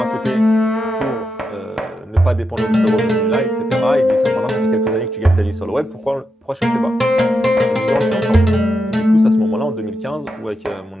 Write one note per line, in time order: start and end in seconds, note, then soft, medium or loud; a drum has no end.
0.00 0.23 A#3 medium
0.00 0.25 A#3 medium
0.00 0.27 A#3 medium
0.24 1.09 A3 medium
0.24 1.75 A3 medium
0.24 1.79 A3 medium
0.63 darbuka ka soft
0.83 darbuka ka soft
1.01 darbuka tek medium
1.09 1.21 A#3 medium
1.21 1.75 A3 medium
1.21 darbuka ka soft
1.40 darbuka tek medium
1.78 darbuka tek medium
1.97 darbuka ka soft
2.16 darbuka dum medium
2.55 2.73 A3 medium
2.55 darbuka ka soft
2.74 2.87 G3 medium
2.87 2.98 A3 medium
2.94 3.09 A#3 medium
2.94 darbuka ka soft
3.10 3.33 A3 medium
3.33 3.71 A#3 medium
3.33 darbuka ka soft
3.71 4.25 C4 medium
3.71 darbuka ka soft
3.91 darbuka ka soft
4.10 darbuka tek medium
4.25 4.49 A#3 medium
4.30 darbuka ka soft
4.49 6.07 A3 medium
4.49 darbuka tek medium
4.87 darbuka tek medium
5.25 darbuka dum loud
5.64 darbuka ka soft
6.03 darbuka ka soft
6.41 darbuka ka soft
6.62 6.97 A#3 medium
6.80 darbuka ka soft
7.00 7.20 C4 medium
7.18 7.45 A#3 loud
7.18 darbuka tek medium
7.38 darbuka ka soft
7.44 7.61 C4 medium
7.57 7.75 A#3 medium
7.57 darbuka tek medium
7.75 7.88 C4 medium
7.88 8.00 A#3 medium
7.96 darbuka tek medium
8.01 8.11 A3 medium
8.11 8.21 G3 medium
8.22 8.33 A3 medium
8.34 8.46 A#3 medium
8.34 darbuka dum medium
8.47 8.53 A3 medium
8.53 8.93 G3 medium
8.73 darbuka ka soft
8.93 10.62 A3 medium
9.12 darbuka ka soft
9.50 darbuka ka soft
9.89 darbuka ka soft
10.08 darbuka ka soft
10.27 darbuka tek medium
10.47 darbuka ka soft
10.66 darbuka tek medium